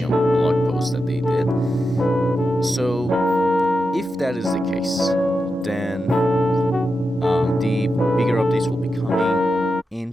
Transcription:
Already playing: B2 A3 D4 A4 B4
0.08 B2 F#3 C#4 D4 E4
0.13 A4
0.72 F#4
1.25 A4
1.45 B2 F#3 C#4 D4 E4
1.49 F#4
1.96 B2 F#3 C#4 D4 E4
2.00 A4 B4
2.37 A4
3.09 F#3 C#4 E4 A#4
3.13 A#4
4.44 F#3 C#4 E4
4.49 C#5
4.97 F#3 C#4 E4 C#5
5.01 B4
5.08 C#5
6.08 B2 F#3 C#4 D4 E4 A4
6.12 A4
6.72 F#4
7.23 A4
7.42 B2 F#3 C#4 D4 E4
7.47 A4
7.96 B2 F#3 C#4 D4 E4 B4
8.01 G#4
8.08 A4
8.36 A4
9.09 F#3 C#4 E4 A#4
9.13 A4
9.20 A#4

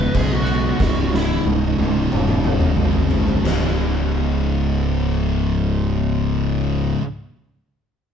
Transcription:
Already playing: C#2 G#2 C#3 B4
0.14 B1 C#2 G#2 C#3 G#4, kick, crash
0.33 F#4
0.46 C#2 G#2 C#3, crash
0.79 C#1 C#2 G#2 C#3, kick, snare
0.83 C#3
1.14 E4, snare
1.45 C#1, high tom
1.78 C#1 C#2 G#2 C#3, high tom
2.12 E1, mid tom
2.28 mid tom
2.44 mid tom
2.61 mid tom
2.76 G#1 C#2 G#2, mid tom
2.82 C#3
2.93 floor tom
3.11 C#2 G#2 C#3, floor tom
3.28 floor tom
3.43 C#1 C#2 G#2, snare, china
3.48 G#2 C#3

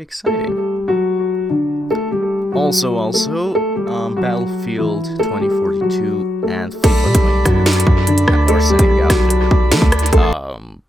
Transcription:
0.26 A3 A4
0.47 G3 G4
0.88 F#3 F#4
1.50 D3 D4
1.91 A3 A4
2.11 G3 G4
2.52 F#3 F#4
3.14 A3 A4
3.55 A3 A4
3.76 G3 G4
4.17 F#3 F#4
4.78 E3 E4
5.19 A3 A4
5.40 G3 G4
5.81 F#3 F#4
6.43 A3 A4
6.84 B1 A3 A4 D5 B5, kick, closed hi-hat, crash
7.04 B2 G3 G4
7.15 B1, kick, closed hi-hat
7.45 F#2 F#3 F#4, kick, cross-stick, closed hi-hat
7.66 snare, closed hi-hat
7.73 closed hi-hat
7.80 closed hi-hat
7.87 F#2, kick
8.07 D3 D4, closed hi-hat
8.18 closed hi-hat
8.28 D2, cross-stick
8.48 A3 A4, closed hi-hat
8.69 G3 G4
8.79 B1, kick, closed hi-hat
9.00 D2
9.10 B1 F#3 F#4, kick, cross-stick, snare, closed hi-hat
9.30 closed hi-hat
9.51 B1, kick
9.71 F#3 A3 A4, snare, closed hi-hat
9.82 D2, kick
9.92 cross-stick, closed hi-hat
9.99 closed hi-hat
10.06 closed hi-hat
10.13 A1 A3 A4 A5 C6, kick, closed hi-hat

